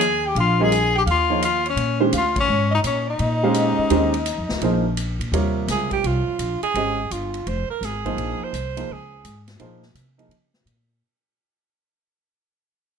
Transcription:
Already playing: D#2 G#4 G#5
0.01 hi-hat pedal, ride
0.26 G4 G5
0.35 A#1 F5, ride
0.40 F4
0.59 G3 C4 F4 A#4 D#5 G#5
0.63 G#4
0.72 hi-hat pedal, ride
0.96 G4 G5
1.06 D#2 F5, ride
1.11 F4
1.30 F3 A#3 D#4 G#4 C#5
1.42 F4 F5, hi-hat pedal, ride
1.66 C#5, ride
1.70 C#4
1.76 A#2, ride
2.00 D#3 G#3 C#4 G4 C5
2.12 D2 F5, hi-hat pedal, ride
2.18 F4
2.36 C#5, kick, ride
2.40 C#4
2.48 G#2
2.71 D#4 D#5
2.83 A#2 C#4 C#5, hi-hat pedal, ride
3.07 D#4 D#5
3.19 A#2, ride
3.43 G#3 C#4 G4 C5 F5
3.54 hi-hat pedal, ride
3.79 muted upright bass stroke
3.90 D#2 D#3 G#3 C#4 G4 C5, ride
4.14 ride
4.26 hi-hat pedal, ride
4.38 F2
4.49 D2, snare
4.61 A#1 F3 A#3 D#4 G#4 C5, ride
4.97 hi-hat pedal, ride
5.19 A#2, ride
5.32 D#2 C3 G3 F4 A#4 C#5, ride
5.68 C#2 G#4, snare, hi-hat pedal, ride
5.91 G4, kick, ride
6.04 C2 F4, ride
6.28 muted upright bass stroke
6.39 A#1, hi-hat pedal, ride
6.62 G#4, muted upright bass stroke, ride
6.74 G#1 G#3 C#4 G4 C5 D#5, ride
7.11 G1 F4, hi-hat pedal, ride
7.34 ride
7.47 F1 C5, ride
7.70 A#4, muted upright bass stroke
7.81 G#1, snare, hi-hat pedal, ride
7.85 G#4
8.05 F3 A#3 D#4 G#4 C5, kick, ride
8.16 A#1, ride
8.40 C5, muted upright bass stroke
8.52 C2, hi-hat pedal, ride
8.77 F3 A#3 D#4 G#4 C5, ride
8.89 C#2 G#4
9.24 G#2, hi-hat pedal, ride
9.48 snare, ride
9.59 A#2 F3 A#3 D#4 G#4 C5, ride
9.83 snare
9.95 C3, hi-hat pedal, ride
10.18 F3 A#3 D#4 G#4 D#5, ride
10.29 C#3, ride
10.54 snare
10.65 A#2, hi-hat pedal, ride

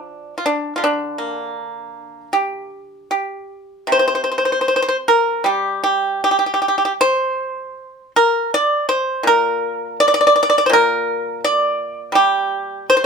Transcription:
Already playing: F3
0.01 D4
0.38 F4
0.46 D4
0.76 D3 F4
0.84 D4
1.18 A#3
2.33 G4
3.11 G4
3.87 C3
3.92 C5
3.99 C5
4.08 C5
4.15 C5
4.24 C5
4.32 C5
4.38 C5
4.45 C5
4.52 C5
4.61 C5
4.68 C5
4.76 C5
4.82 C5
4.88 C5
5.08 A#4
5.44 G3 G4
5.84 G4
6.24 G4
6.31 G4
6.39 G4
6.46 G4
6.54 G4
6.62 G4
6.68 G4
6.78 G4
6.85 G4
7.01 C5
8.16 A#4
8.54 D5
8.89 C5
9.23 A#2 A#4
10.00 D5
10.08 D5
10.14 D5
10.21 D5
10.27 D5
10.36 D5
10.43 D5
10.50 D5
10.58 D5
10.66 A#2 C5
10.73 A#4
11.44 D5
12.12 G3 G4
12.90 C5
12.97 C5

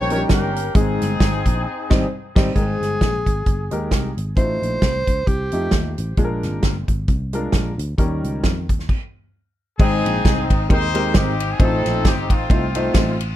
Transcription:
Already playing: A#1 G4 A#4
0.10 F3 C#4 D#4 A#4 C#5, closed hi-hat
0.15 G3
0.29 G1 A#3 C#4 G4, kick, snare, closed hi-hat
0.56 closed hi-hat
0.75 G#1 G#2 G#3 C4 D#4 G#4, kick, closed hi-hat
1.01 G1, snare, closed hi-hat
1.20 G#1, kick, snare, closed hi-hat
1.46 A#1, kick, closed hi-hat
1.90 G#1 G3 C4 D#4, kick, snare, crash
2.35 G#1 G3 C4 D#4, kick, snare, crash
2.55 G#1 G#2 G#3 D#4 G#4 A#4 G5, kick, closed hi-hat
2.62 C5
2.81 G1, snare, closed hi-hat
3.01 A#1, kick, snare, closed hi-hat
3.26 G#1, kick, closed hi-hat
3.46 G1, kick, closed hi-hat
3.71 D#2 G#3 D#4 G4 A#4, closed hi-hat
3.91 C2, kick, snare, closed hi-hat
4.17 G#1, closed hi-hat
4.36 A1 A2 A3 D#4 F4 C5, kick, closed hi-hat
4.62 A#1, closed hi-hat
4.82 C2, kick, snare, closed hi-hat
5.07 C#2, kick, closed hi-hat
5.27 C2 G4, kick, closed hi-hat
5.52 F2 A3 D#4 F4 G4, closed hi-hat
5.71 D#2, kick, snare, closed hi-hat
5.98 A1, closed hi-hat
6.17 A#1 A#2 G#3 D4 F4 G#4, kick, closed hi-hat
6.25 A#4
6.43 G#1, snare, closed hi-hat
6.63 G1, kick, snare, closed hi-hat
6.88 G#1, kick, closed hi-hat
7.08 C2, kick, closed hi-hat
7.33 G#3 D4 F4 A#4, closed hi-hat
7.52 A#1, kick, snare, closed hi-hat
7.78 D2, closed hi-hat
7.98 D#2 D#3 G3 C#4 D#4 A#4, kick, closed hi-hat
8.24 C#2, closed hi-hat
8.43 F2, kick, snare, closed hi-hat
8.69 D#2, kick, closed hi-hat
8.79 snare
8.89 kick, crash
9.79 G#1 G#2 G#3 C4 D#4 G#4 C5 G5, kick, crash
10.06 A#1, ride bell
10.25 C2, kick, snare, ride bell
10.50 G#1, kick, ride bell
10.69 D#2 G#3 C4 D#4 G4 A#4 C5, kick, ride bell
10.94 G#3 C4 D#4 G4 A#4, ride bell
11.14 G#1 C4 D#4 G4, kick, snare, ride bell
11.40 ride bell
11.51 G#4
11.59 A1 A2 A3 C4 D#4 F4 A4 C5, kick, ride bell
11.85 A#1, snare, ride bell
12.05 G1 G4, kick, snare, ride bell
12.30 A1 C4 F4, kick, ride bell
12.49 C2 A3 C4 D#4 F4 C5, kick, ride bell
12.75 A3 C4 D#4 F4 C5, ride bell
12.94 A1, kick, snare, ride bell
13.20 ride bell

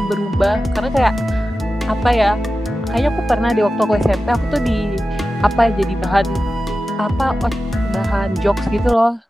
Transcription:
Already playing: E3 G#3 B3 E5 B5
0.12 G#3, closed hi-hat
0.33 E2 B3, kick
0.44 closed hi-hat
0.54 E1 B3 E5
0.65 E1, kick, closed hi-hat
0.76 B3, cross-stick, snare, closed hi-hat
0.86 D1
0.97 A1 A2 A3 E4 A4 C5 E5, kick, closed hi-hat
1.18 A2 A3, closed hi-hat
1.28 A1, kick, closed hi-hat
1.39 A2
1.49 A2
1.60 A1 E3 A5, closed hi-hat
1.81 C4, snare, closed hi-hat
2.02 A1 A3, kick
2.13 closed hi-hat
2.23 E4
2.44 A3, cross-stick, closed hi-hat
2.66 A2 E3 A3, closed hi-hat
2.81 A1
2.87 A3 G#5, closed hi-hat
2.97 A1, kick, closed hi-hat
3.08 A2
3.29 E3, closed hi-hat
3.50 C4 A5, closed hi-hat
3.71 A3
3.82 closed hi-hat
3.92 A1 E4
4.03 A1, kick, closed hi-hat
4.13 A3, cross-stick, snare, closed hi-hat
4.24 E2
4.34 E1 E3 E4 B4 E5 G#5, kick, closed hi-hat
4.56 E1 B3, closed hi-hat
4.66 E1, kick, closed hi-hat
4.77 E3
4.88 G#1
4.98 E1 G#3 G#5, closed hi-hat
5.19 B2 G#3, snare, closed hi-hat
5.40 G#1 B3, kick
5.51 closed hi-hat
5.61 B3 E5
5.83 B3, cross-stick, closed hi-hat
6.04 E3, closed hi-hat
6.25 B3 B5, closed hi-hat
6.35 E1, kick, closed hi-hat
6.46 E3
6.57 D1
6.67 G#3, snare, closed hi-hat
6.88 G#3, closed hi-hat
7.09 E2 B3, kick
7.20 closed hi-hat
7.30 E1 B3 E5
7.41 E1, kick, closed hi-hat
7.52 B3, cross-stick, snare, closed hi-hat
7.62 D1
7.73 A1 A2 A3 E5, kick, closed hi-hat
7.94 A2 A3, closed hi-hat
8.04 A1, kick, closed hi-hat
8.15 A2
8.26 A2
8.36 A1 E3 A5, closed hi-hat
8.57 C4, snare, closed hi-hat
8.78 A1 A3, kick
8.89 closed hi-hat

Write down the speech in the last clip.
berubah karena kayak apa ya kayaknya aku pernah di waktu aku SMP aku tuh di apa ya jadi bahan apa bahan jokes gitu loh